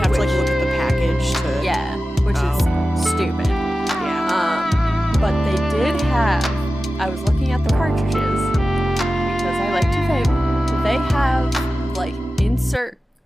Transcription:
Already playing: string section G4 B5
0.02 fingered electric bass C2, tine electric piano G3 C4, string section E5 C6, kick, closed hi-hat
0.06 tine electric piano D4 E4, tenor saxophone C5
0.10 tine electric piano G4
0.47 closed hi-hat
0.90 fingered electric bass B1, kick, closed hi-hat
1.32 clap, closed hi-hat
1.74 closed hi-hat
2.17 fingered electric bass B1, kick, closed hi-hat
2.58 fingered electric bass E2, tine electric piano F#3 B3, string section E5 D6, kick, closed hi-hat
2.62 tine electric piano G3 D4 E4 F#5
3.03 tenor saxophone A4, closed hi-hat
3.45 fingered electric bass D2, kick, closed hi-hat
3.49 tenor saxophone G4
3.87 clap, closed hi-hat
3.91 tenor saxophone E4
4.29 closed hi-hat
4.72 fingered electric bass A1, kick, closed hi-hat
5.12 fingered electric bass D2, tine electric piano A3 C4, string section C6, kick, closed hi-hat
5.17 tine electric piano D4 E4, tenor saxophone D4
5.21 tine electric piano G4
5.57 closed hi-hat
5.99 fingered electric bass C2, closed hi-hat
6.41 clap, closed hi-hat
6.84 closed hi-hat
7.27 fingered electric bass D2, kick, closed hi-hat
7.67 fingered electric bass G1, tine electric piano A3 B3, string section G4 F5 A5 B5, kick, closed hi-hat
7.72 tine electric piano D4 F4 G4
8.12 tenor saxophone A4, closed hi-hat
8.54 fingered electric bass F1, tenor saxophone G4, kick, closed hi-hat
8.97 clap, closed hi-hat
9.01 tenor saxophone F4
9.39 closed hi-hat
9.82 fingered electric bass G1, kick, closed hi-hat
10.22 fingered electric bass C2, tine electric piano B3 C4, string section G4 E5 C6, kick, closed hi-hat
10.27 tine electric piano D4 E4, tenor saxophone E4
10.31 tine electric piano G4
10.68 closed hi-hat
11.10 fingered electric bass B1, kick, closed hi-hat
11.52 clap, closed hi-hat
11.95 closed hi-hat
12.38 fingered electric bass B1, kick, closed hi-hat

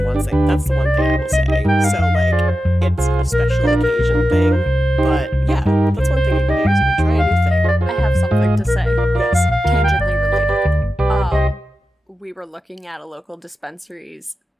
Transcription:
Already playing: clarinet B4
0.00 fingered electric bass G1
0.15 transistor combo organ D4 G4 D5
0.32 fingered electric bass D2, transistor combo organ D4 G4 B4
0.66 fingered electric bass C2
0.70 clarinet C5
0.85 clarinet D5
0.98 transistor combo organ D#4 G4 C5, clarinet D#5
1.18 clarinet C5
1.32 fingered electric bass C2, clarinet D#5
1.48 transistor combo organ D#4 G4 D#5, clarinet D#5
1.65 fingered electric bass G2, transistor combo organ D#4 G4 A#4, clarinet G5
1.84 clarinet F5
1.99 fingered electric bass F2, clarinet F5
2.15 clarinet D#5
2.32 transistor combo organ F4 G#4 C5, clarinet D5
2.49 clarinet C5
2.65 fingered electric bass F2
2.81 transistor combo organ F4 G#4 C5
2.98 fingered electric bass C2, transistor combo organ F4 G#4 C5
3.32 fingered electric bass A#1, clarinet A#4
3.50 clarinet C5
3.63 transistor combo organ D4 F4 A#4, clarinet D5
3.83 clarinet A#4
3.99 fingered electric bass A#1
4.14 transistor combo organ D4 F4 A#4
4.30 fingered electric bass F2, transistor combo organ D4 F4 A#4
4.52 clarinet C5
4.66 fingered electric bass C2
4.98 transistor combo organ D#4 G4 C5
5.32 fingered electric bass C2
5.48 transistor combo organ D#4 G4 C5
5.66 fingered electric bass G2, transistor combo organ D#4 G4 A#4
5.98 fingered electric bass C2, clarinet C5
6.16 clarinet C5
6.31 transistor combo organ D#4 G4 C5
6.48 transistor combo organ D#4 G4 D5, clarinet D#5
6.65 fingered electric bass G2, clarinet G5
6.81 fingered electric bass C2
6.98 fingered electric bass D#2, transistor combo organ D#4 G4 C5
7.19 clarinet F5
7.31 fingered electric bass F2
7.51 clarinet D#5
7.64 transistor combo organ F4 G#4 C5
7.68 clarinet D5
7.81 transistor combo organ F4 G#4 C5
7.86 clarinet C5
7.98 fingered electric bass C2
8.15 fingered electric bass F2
8.31 fingered electric bass G#2, transistor combo organ F4 G#4 D#5
8.65 fingered electric bass A#1, clarinet A#4
8.85 clarinet A#4
8.97 transistor combo organ F4 A#4 D5
9.15 transistor combo organ F4 A#4 D5
9.19 clarinet D5
9.32 fingered electric bass F2, clarinet F5
9.48 fingered electric bass A#1, clarinet F5
9.64 fingered electric bass D2, transistor combo organ F4 A#4 F5
9.84 clarinet G5
9.98 fingered electric bass G1, clarinet D5
10.32 transistor combo organ G4 B4 D5
10.49 transistor combo organ G4 B4 D5
10.65 fingered electric bass D2
10.82 fingered electric bass G1
10.99 fingered electric bass B1, transistor combo organ G4 B4 D5
11.32 fingered electric bass C2, transistor combo organ G4 C5 D#5, clarinet D#5

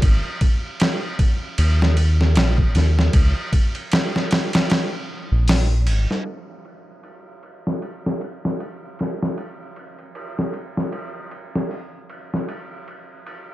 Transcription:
0.02 analog synth bass G#1, kick, ride
0.41 kick, ride
0.80 snare, ride
1.19 kick, ride
1.58 analog synth bass D#2, ride
1.82 snare
1.97 ride
2.21 snare
2.35 analog synth bass A#1, snare, ride
2.58 kick
2.75 analog synth bass D#2, snare, ride
2.99 snare
3.13 analog synth bass C#2, kick, ride
3.53 kick, ride
3.75 ride
3.92 snare, ride
4.16 snare
4.31 snare, ride
4.53 snare, ride
4.70 snare, ride
5.32 analog synth bass A#1
5.48 snare, open hi-hat
5.87 analog synth bass G#1, ride
6.11 snare
6.26 ride
6.65 ride
7.03 ride
7.43 ride
7.67 snare
7.82 ride
8.06 snare
8.21 ride
8.45 snare
8.60 ride
8.99 snare, ride
9.23 snare
9.38 ride
9.76 ride
9.99 ride
10.15 ride
10.39 snare
10.54 ride
10.77 snare
10.92 ride
11.31 ride
11.55 snare
11.71 open hi-hat
12.10 ride
12.34 snare
12.49 ride
12.88 ride
13.26 ride

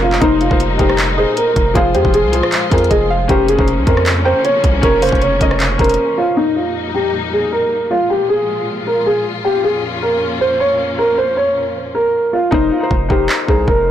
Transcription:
Already playing: 808-style bass F1, string section A#2 F3 A#3 C#4, felt piano C#4 A#4 C5 C#5 D#5
0.02 grand piano F4
0.12 clap
0.20 808-style bass F1, string section G3 D#4, felt piano D#4 A#4 C5, grand piano D#4, kick, closed hi-hat
0.41 grand piano F4, closed hi-hat
0.49 808-style bass F1, felt piano D#4 A#4 C5, kick
0.60 closed hi-hat
0.78 808-style bass F1, felt piano D#4 A#4 C5, grand piano G4, kick, closed hi-hat
0.90 cross-stick
0.98 clap, closed hi-hat
1.16 felt piano D#4 A#4 C5, grand piano G#4, synth pluck D#5
1.37 grand piano A#4, closed hi-hat
1.56 808-style bass F1, kick, closed hi-hat
1.74 808-style bass F1, felt piano F3 F4 G#4 C5, string section F3 G#3 F4, grand piano F4, kick, closed hi-hat
1.95 808-style bass F2, grand piano G4, synth pluck C5, closed hi-hat
2.05 808-style bass F1, kick
2.14 grand piano G#4, closed hi-hat
2.24 808-style bass C2
2.32 felt piano F3 F4 G#4 C5, closed hi-hat
2.43 cross-stick
2.52 clap, closed hi-hat
2.70 808-style bass F2, felt piano F3 F4 G#4 C5, grand piano A#4, kick, closed hi-hat
2.78 closed hi-hat
2.84 closed hi-hat
2.90 808-style bass F1, grand piano G#4, synth pluck D#5, kick, closed hi-hat
3.10 synth pluck F5
3.28 808-style bass F1, string section C#3 A#3 C#4, felt piano C#4 A#4 C5, grand piano G4, kick, closed hi-hat
3.48 grand piano G#4, closed hi-hat
3.57 808-style bass F1, felt piano C#4 A#4 C5, kick
3.68 closed hi-hat
3.78 808-style bass C2
3.85 808-style bass F2, felt piano C#4 A#4 C5, grand piano A#4, kick, closed hi-hat
3.97 cross-stick
4.06 clap, closed hi-hat
4.24 felt piano C#4 A#4 C5, grand piano C5, synth pluck G5
4.45 grand piano C#5, closed hi-hat
4.64 808-style bass C2, kick, closed hi-hat
4.81 808-style bass F1, felt piano C#4 A#4 C#5, grand piano A#4, kick, closed hi-hat
5.02 grand piano C5, synth pluck F5, closed hi-hat, open hi-hat
5.09 808-style bass F1, kick, closed hi-hat
5.15 closed hi-hat
5.22 grand piano C#5, closed hi-hat
5.39 808-style bass F1, felt piano C#4 A#4 D#5, kick, closed hi-hat
5.51 cross-stick
5.60 clap, closed hi-hat
5.78 808-style bass F1, felt piano C#4 A#4 C5, grand piano A#4, kick, closed hi-hat
5.84 closed hi-hat
5.89 closed hi-hat
5.94 closed hi-hat
6.18 grand piano F4
6.37 string section F2 A#2 G3 A#3 D#4, grand piano D#4
6.56 grand piano F4
6.95 grand piano G4
7.33 grand piano G#4
7.52 grand piano A#4
7.91 string section F3 G#3 F4, grand piano F4
8.10 grand piano G4
8.29 grand piano G#4
8.87 grand piano A#4
9.06 grand piano G#4
9.45 string section F2 A#3 C#4, grand piano G4
9.64 grand piano G#4
10.02 grand piano A#4
10.41 grand piano C5
10.60 grand piano C#5
10.98 grand piano A#4
11.18 grand piano C5
11.37 grand piano C#5
11.95 grand piano A#4
12.33 grand piano F4
12.51 808-style bass F1, felt piano D#4 A#4 C5, grand piano D#4, kick
12.72 grand piano F4
12.80 felt piano D#4 A#4 C5
12.91 808-style bass F1, kick
13.09 808-style bass F1, felt piano D#4 A#4 C5, grand piano G4, kick
13.29 clap
13.47 808-style bass C2, felt piano D#4 A#4 C5, grand piano G#4, kick
13.68 808-style bass F1, grand piano A#4, kick

